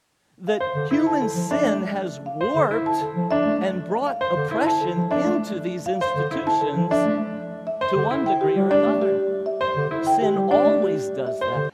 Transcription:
0.47 marimba F5
0.60 grand piano C5
0.76 bass clarinet D3
0.91 grand piano E4
1.07 marimba A5
1.22 marimba A4
1.36 bass clarinet F3
1.51 grand piano D4, marimba E5
1.66 bass clarinet A3
2.26 marimba F5
2.41 grand piano C5
2.56 bass clarinet D3
2.71 grand piano E4
2.86 marimba A5
3.01 marimba A4
3.16 bass clarinet F3
3.31 grand piano D4, marimba E5
3.46 bass clarinet A3
4.07 marimba F5
4.21 grand piano C5
4.36 bass clarinet D3
4.51 grand piano E4
4.66 marimba A5
4.81 marimba A4
4.97 bass clarinet F3
5.11 grand piano D4, marimba E5
5.26 bass clarinet A3
5.86 marimba F5
6.01 grand piano C5
6.16 bass clarinet D3
6.31 grand piano E4
6.47 marimba A5
6.61 marimba A4
6.76 bass clarinet F3
6.91 grand piano D4, marimba E5
7.06 bass clarinet A3
7.67 marimba E5
7.81 grand piano C5
7.96 bass clarinet D3
8.11 grand piano E4
8.26 marimba G5
8.41 marimba G4
8.56 bass clarinet G3
8.71 grand piano D4, marimba D5
8.86 bass clarinet A3
9.01 marimba G4
9.46 marimba E5
9.61 grand piano C5
9.77 bass clarinet D3
9.91 grand piano E4
10.07 marimba G5
10.21 marimba G4
10.36 bass clarinet G3
10.51 grand piano D4, marimba D5
10.66 bass clarinet A3
10.82 marimba G4
11.27 marimba E5
11.41 grand piano C5
11.56 bass clarinet D3

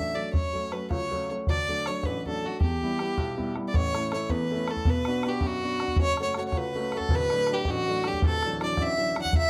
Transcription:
Already playing: upright piano A1 F#3 A3 D4, fiddle E5
0.00 bodhran
0.15 upright piano F#3 A3 D4, fiddle D5
0.33 upright piano F#2, fiddle C#5, bodhran
0.53 upright piano F#3 A3 C#4, bodhran
0.72 upright piano F#3 A3 C#4, fiddle B4, bodhran
0.90 upright piano C#2, fiddle C#5, bodhran
1.11 upright piano F#3 A3 C#4, bodhran
1.30 upright piano F#3 A3 C#4
1.47 upright piano D2, fiddle D5, bodhran
1.68 upright piano F#3 A3 D4, bodhran
1.86 upright piano F#3 A3 D4, fiddle C#5, bodhran
2.03 upright piano A1, fiddle B4, bodhran
2.26 upright piano F#3 A3 D4, fiddle A4, bodhran
2.44 upright piano F#3 A3 D4, fiddle F#4
2.61 upright piano E2, fiddle G4, bodhran
2.82 upright piano G3 B3 E4, bodhran
2.99 upright piano G3 B3 E4, bodhran
3.18 upright piano B1, bodhran
3.37 upright piano G3 B3 E4, bodhran
3.56 upright piano G3 B3 E4, bodhran
3.68 fiddle D5
3.74 upright piano A1 A2, fiddle C#5, bodhran
3.94 upright piano A3 C#4 E4, bodhran
4.12 upright piano A3 C#4 E4, fiddle C#5, bodhran
4.29 upright piano E2, fiddle B4, bodhran
4.51 upright piano A3 C#4 E4
4.67 upright piano A3 C#4 E4, fiddle A4, bodhran
4.76 bodhran
4.85 upright piano B1 B2, bodhran
4.90 fiddle B4
5.05 upright piano B3 D4 F#4, bodhran
5.23 upright piano B3 D4 F#4, bodhran
5.28 fiddle G4
5.41 upright piano F#2, bodhran
5.46 fiddle F#4
5.63 upright piano B3 D4 F#4
5.80 upright piano B3 D4 F#4, bodhran
5.88 bodhran
5.96 upright piano F#1 F#2, bodhran
6.01 fiddle C#5
6.17 upright piano A3 C#4 F#4, bodhran
6.23 fiddle C#5
6.34 upright piano A3 C#4 F#4, fiddle C#5, bodhran
6.48 fiddle C#5
6.52 upright piano C#2, bodhran
6.57 fiddle B4
6.75 upright piano A3 C#4 F#4
6.92 upright piano A3 C#4 F#4, bodhran
6.97 fiddle A4, bodhran
7.09 upright piano D1 D2, bodhran
7.15 fiddle B4
7.30 upright piano F#3 A3 D4, bodhran
7.47 upright piano F#3 A3 D4, bodhran
7.54 fiddle G4
7.65 upright piano A1, bodhran
7.70 fiddle F#4
7.88 upright piano F#3 A3 D4
8.04 upright piano F#3 A3 D4, fiddle G4, bodhran
8.13 bodhran
8.22 upright piano D1 D2, fiddle A4, bodhran
8.42 upright piano E3 F#3 D4, bodhran
8.61 upright piano E3 F#3 D4, fiddle D5, bodhran
8.77 upright piano A1, bodhran
8.82 fiddle E5
8.98 upright piano E3 F#3 D4
9.16 upright piano E3 F#3 D4, bodhran
9.22 fiddle F#5, bodhran
9.33 upright piano C#2, bodhran
9.37 fiddle E5

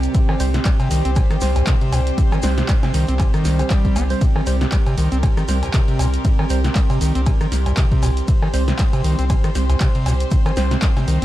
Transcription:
Already playing: string section C3 G3 G4 A#4, ambient pad C4 G4 G5
0.03 closed hi-hat, shekere
0.14 acid bass C3, string section C5, kick, closed hi-hat, ride, shekere
0.29 acid bass D#3, cross-stick, cowbell
0.40 analog synth bass C2, synth stab G3 C4 C5, open hi-hat, shekere
0.54 acid bass C3, snare, closed hi-hat, shekere
0.65 acid bass G3, kick, clap, closed hi-hat, ride, shekere
0.80 acid bass C3, closed hi-hat, cowbell, shekere
0.91 analog synth bass C2, acid bass D#3, open hi-hat, shekere
1.05 analog synth bass C2, acid bass C4, closed hi-hat, shekere
1.16 acid bass C3, kick, closed hi-hat, ride, cowbell, shekere
1.31 acid bass D#3, cross-stick, closed hi-hat, shekere
1.41 analog synth bass C2, synth stab G3 C4 C5, snare, open hi-hat, shekere
1.55 acid bass C2, closed hi-hat, cowbell, shekere
1.67 acid bass C3, kick, clap, closed hi-hat, ride, shekere
1.81 acid bass C3, closed hi-hat
1.93 analog synth bass C2, acid bass A#2, open hi-hat, cowbell, shekere
2.07 closed hi-hat, shekere
2.18 acid bass C3, kick, closed hi-hat, ride, shekere
2.32 acid bass D#3, cross-stick, cowbell, shekere
2.42 analog synth bass C2, synth stab G3 C4 C5, snare, open hi-hat, shekere
2.57 acid bass C3, snare, closed hi-hat, shekere
2.68 acid bass G3, kick, clap, closed hi-hat, ride, shekere
2.83 acid bass C3, snare, closed hi-hat, cowbell, shekere
2.94 analog synth bass C2, acid bass D#3, open hi-hat, shekere
3.08 analog synth bass C2, acid bass C4, closed hi-hat, shekere
3.19 acid bass C3, kick, clap, closed hi-hat, ride, cowbell, shekere
3.34 acid bass D#3, cross-stick, closed hi-hat, shekere
3.45 analog synth bass C2, snare, open hi-hat, shekere
3.59 acid bass C3, synth stab G3 C4 C5, closed hi-hat, cowbell, shekere
3.70 acid bass G3, kick, clap, closed hi-hat, ride, shekere
3.85 kick, closed hi-hat
3.96 analog synth bass C2, acid bass C4, open hi-hat, cowbell, shekere
4.10 synth stab G3 C4 C5, open hi-hat, shekere
4.21 acid bass C3, string section A#4, kick, closed hi-hat, ride, shekere
4.36 acid bass D#3, cross-stick, cowbell
4.42 ambient pad C6
4.46 analog synth bass C2, synth stab G3 C4 C5, open hi-hat, shekere
4.61 acid bass C3, snare, closed hi-hat, shekere
4.72 acid bass G3, kick, clap, closed hi-hat, ride, shekere
4.87 acid bass C3, closed hi-hat, cowbell, shekere
4.98 analog synth bass C2, acid bass D#3, open hi-hat, shekere
5.12 analog synth bass C2, acid bass C4, closed hi-hat, shekere
5.23 acid bass C3, kick, closed hi-hat, ride, cowbell, shekere
5.37 acid bass D#3, cross-stick, closed hi-hat, shekere
5.48 analog synth bass C2, synth stab G3 C4 C5, snare, open hi-hat, shekere
5.63 acid bass C2, closed hi-hat, cowbell, shekere
5.74 acid bass C3, kick, clap, closed hi-hat, ride, shekere
5.88 acid bass C3, closed hi-hat
5.99 analog synth bass C2, acid bass A#2, open hi-hat, cowbell, shekere
6.13 closed hi-hat, shekere
6.25 acid bass C3, kick, closed hi-hat, ride, shekere
6.39 acid bass D#3, cross-stick, cowbell
6.50 analog synth bass C2, synth stab G3 C4 C5, open hi-hat, shekere
6.64 acid bass C3, snare, closed hi-hat, shekere
6.75 acid bass G3, kick, clap, closed hi-hat, ride, shekere
6.90 acid bass C3, closed hi-hat, cowbell, shekere
7.01 analog synth bass C2, acid bass D#3, open hi-hat, shekere
7.15 analog synth bass C2, acid bass C4, closed hi-hat, shekere
7.26 acid bass C3, kick, closed hi-hat, ride, cowbell, shekere
7.41 acid bass D#3, cross-stick, closed hi-hat, shekere
7.52 analog synth bass C2, snare, open hi-hat, shekere
7.66 acid bass C2, closed hi-hat, cowbell, shekere
7.77 acid bass C3, kick, clap, closed hi-hat, ride, shekere
7.92 acid bass C3, kick, closed hi-hat
8.03 analog synth bass C2, acid bass A#2, open hi-hat, cowbell, shekere
8.17 closed hi-hat, shekere
8.28 acid bass C3, string section C5, kick, closed hi-hat, ride, shekere
8.42 acid bass D#3, cross-stick, cowbell
8.54 analog synth bass C2, synth stab G3 C4 C5, open hi-hat, shekere
8.68 acid bass C3, snare, closed hi-hat, shekere
8.78 acid bass G3, kick, clap, closed hi-hat, ride, shekere
8.93 acid bass C3, closed hi-hat, cowbell, shekere
9.04 analog synth bass C2, acid bass D#3, open hi-hat, shekere
9.19 analog synth bass C2, acid bass C4, closed hi-hat, shekere
9.30 acid bass C3, kick, closed hi-hat, ride, cowbell, shekere
9.44 acid bass D#3, cross-stick, closed hi-hat, shekere
9.55 analog synth bass C2, synth stab G3 C4 C5, snare, open hi-hat, shekere
9.70 acid bass C2, closed hi-hat, cowbell, shekere
9.80 acid bass C3, kick, clap, closed hi-hat, ride, shekere
9.95 acid bass C3, closed hi-hat
10.06 analog synth bass C2, acid bass A#2, open hi-hat, cowbell, shekere
10.20 closed hi-hat, shekere
10.31 acid bass C3, kick, closed hi-hat, ride, shekere
10.46 acid bass D#3, cross-stick, closed hi-hat, cowbell, shekere
10.57 analog synth bass C2, synth stab G3 C4 C5, snare, open hi-hat, shekere
10.71 acid bass C3, snare, closed hi-hat, shekere
10.82 acid bass G3, kick, clap, closed hi-hat, ride, shekere
10.97 acid bass C3, snare, closed hi-hat, cowbell, shekere
11.08 analog synth bass C2, acid bass D#3, open hi-hat, shekere

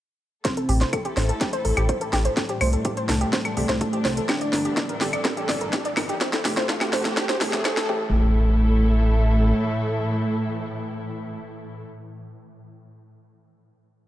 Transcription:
0.45 synth drone A2 E3, string section A3 E4 A4, analog synth lead C4, synth pluck C5, kick, snare, closed hi-hat, riser
0.57 synth pluck A4, closed hi-hat
0.69 analog synth bass A1, synth pluck G4, open hi-hat
0.81 synth pluck C5, snare, closed hi-hat
0.93 synth pluck A4, kick, closed hi-hat, claves
1.05 synth pluck G4, closed hi-hat
1.17 analog synth bass A1, synth pluck C5, snare, open hi-hat
1.29 synth pluck A4, closed hi-hat
1.41 synth pluck G4, kick, snare, closed hi-hat
1.53 synth pluck C5, closed hi-hat
1.65 analog synth bass A1, synth pluck A4, open hi-hat
1.77 analog synth bass A1, synth pluck G4, closed hi-hat, claves
1.89 synth pluck C5, kick, closed hi-hat
2.01 synth pluck A4, closed hi-hat
2.13 analog synth bass A1, synth pluck G4, snare, open hi-hat
2.25 synth pluck C5, closed hi-hat
2.37 string section C3 G3 D4, synth pluck A4, kick, snare, closed hi-hat
2.49 synth pluck G4, closed hi-hat
2.61 analog synth bass C2, analog synth lead A3, synth pluck C5, open hi-hat, claves
2.73 synth pluck A4, closed hi-hat
2.85 synth pluck G4, kick, closed hi-hat
2.97 synth pluck C5, closed hi-hat
3.09 analog synth bass C2, synth pluck A4, snare, open hi-hat
3.21 synth pluck G4, closed hi-hat
3.33 synth pluck C5, kick, snare, closed hi-hat
3.45 synth pluck A4, closed hi-hat, claves
3.57 analog synth bass C2, analog synth lead A3, synth pluck G4, open hi-hat
3.69 analog synth bass C2, synth pluck C5, snare, closed hi-hat
3.81 synth pluck A4, kick, closed hi-hat
3.93 synth pluck G4, closed hi-hat
4.05 analog synth bass C2, synth pluck C5, snare, open hi-hat
4.17 synth pluck A4, closed hi-hat
4.29 analog synth lead D4, synth pluck G4, string section A4, kick, snare, closed hi-hat, claves
4.41 synth pluck D5, closed hi-hat
4.53 analog synth bass G1, synth pluck A#4, snare, open hi-hat
4.65 synth pluck G4, closed hi-hat
4.77 synth pluck D5, kick, snare, closed hi-hat
4.89 synth pluck A#4, closed hi-hat
5.01 analog synth bass G1, synth pluck G4, snare, open hi-hat
5.13 synth pluck D5, closed hi-hat, claves
5.25 synth pluck A#4, kick, snare, closed hi-hat
5.37 synth pluck G4, closed hi-hat
5.49 analog synth bass G1, synth pluck D5, snare, open hi-hat
5.61 analog synth bass G1, synth pluck A#4, closed hi-hat
5.73 synth pluck G4, kick, snare, closed hi-hat
5.85 synth pluck D5, closed hi-hat
5.97 analog synth bass G1, synth pluck A#4, snare, open hi-hat, claves
6.09 synth pluck G4, closed hi-hat
6.21 string section C4 G4, synth pluck C5, kick, snare, closed hi-hat
6.33 synth pluck A4, snare, closed hi-hat
6.45 analog synth bass F1, analog synth lead A3, synth pluck G4, snare, open hi-hat
6.57 synth pluck C5, snare, closed hi-hat
6.69 synth pluck A4, kick, snare, closed hi-hat
6.81 synth pluck G4, snare, closed hi-hat, claves
6.93 analog synth bass F1, synth pluck C5, snare, open hi-hat
7.05 synth pluck A4, snare, closed hi-hat
7.17 synth pluck G4, kick, snare, closed hi-hat
7.29 synth pluck C5, snare, closed hi-hat
7.41 analog synth bass C2, analog synth lead A3, synth pluck A4, snare, open hi-hat
7.53 analog synth bass F1, synth pluck G4, snare, closed hi-hat
7.65 synth pluck C5, kick, snare, closed hi-hat, claves
7.77 synth pluck A4, snare, closed hi-hat
7.89 analog synth bass A1, synth drone A2 E3, string section A3 E4 A4, analog synth lead A3, synth pluck G4, kick, impact

